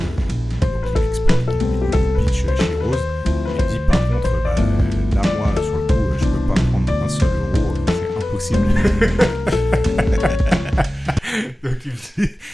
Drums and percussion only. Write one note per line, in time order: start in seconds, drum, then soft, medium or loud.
0.18 kick medium
0.18 snare soft
0.30 ride medium
0.51 snare soft
0.51 ride soft
0.62 kick loud
0.62 ride medium
0.84 snare soft
0.96 kick medium
0.96 ride medium
1.29 snare loud
1.29 hi-hat pedal soft
1.29 ride medium
1.60 ride medium
1.92 kick medium
1.92 ride medium
2.27 kick medium
2.27 ride medium
2.48 ride soft
2.60 snare loud
2.60 hi-hat pedal medium
2.60 ride medium
2.82 snare soft
2.93 ride medium
3.26 ride medium
3.48 snare soft
3.59 kick medium
3.59 ride medium
3.93 snare loud
3.93 hi-hat pedal soft
3.93 ride medium
4.25 ride medium
4.57 ride medium
4.80 kick medium
4.92 ride medium
5.11 kick loud
5.11 ride soft
5.23 snare loud
5.23 hi-hat pedal medium
5.23 ride medium
5.45 kick medium
5.45 snare soft
5.56 ride medium
5.89 kick loud
5.89 ride medium
6.11 snare soft
6.22 kick medium
6.22 ride medium
6.56 snare loud
6.56 hi-hat pedal medium
6.56 ride medium
6.87 ride medium
7.20 kick loud
7.20 ride medium
7.54 kick medium
7.54 ride medium
7.75 ride soft
7.87 snare loud
7.87 hi-hat pedal soft
7.87 ride medium
8.10 snare soft
8.21 ride medium
8.54 ride medium
8.76 snare soft
8.87 kick medium
8.87 ride medium
9.08 snare soft
9.08 ride soft
9.21 snare loud
9.21 hi-hat pedal medium
9.21 ride medium
9.52 ride medium
9.75 ride soft
9.84 kick medium
9.84 ride medium
10.07 kick loud
10.20 ride medium
10.39 kick loud
10.39 ride soft
10.51 snare loud
10.51 hi-hat pedal medium
10.51 ride medium
10.73 kick loud
10.73 snare soft
10.84 ride medium
11.05 snare soft
11.05 ride soft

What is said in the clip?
euh, donc, il, il, me, il me pitch Chirose. Et il me dit par contre, bah, là, moi, sur le coup, je peux pas prendre un seul euro, c'est impossible. donc, il dit,